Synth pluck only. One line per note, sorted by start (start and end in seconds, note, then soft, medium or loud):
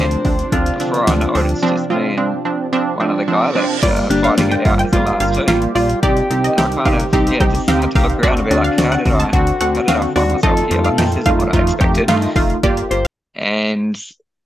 3.83 3.92 D5 loud
4.24 4.34 F5 medium
4.52 4.61 G5 medium
4.79 4.89 G5 medium
5.20 5.40 F5 medium
5.48 5.58 F5 medium
5.75 5.85 D5 medium
6.03 6.22 D5 loud
6.44 6.54 D#5 medium
6.58 6.77 G5 medium
6.86 6.95 F5 medium
7.41 7.50 G5 medium
7.68 7.78 F5 medium
7.96 8.05 F5 medium
8.23 8.33 D5 loud
8.64 8.74 F5 medium
8.92 9.02 F#5 medium
9.19 9.29 A5 medium
9.61 9.80 F#5 medium
9.88 9.98 F5 medium
10.16 10.25 D5 medium
10.43 10.62 D#5 loud
10.84 10.94 F5 medium
10.98 11.18 G5 medium
11.26 11.35 F5 medium
11.81 11.91 G5 medium
12.09 12.18 F5 medium
12.36 12.46 F5 medium
12.64 12.73 D5 loud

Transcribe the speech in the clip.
And before I know it, it's just me and one other guy left uh, fighting it out as the last two. And I kind of yeah just had to look around and be like, how did I how did I find myself here? Like, mm. this isn't what I expected. And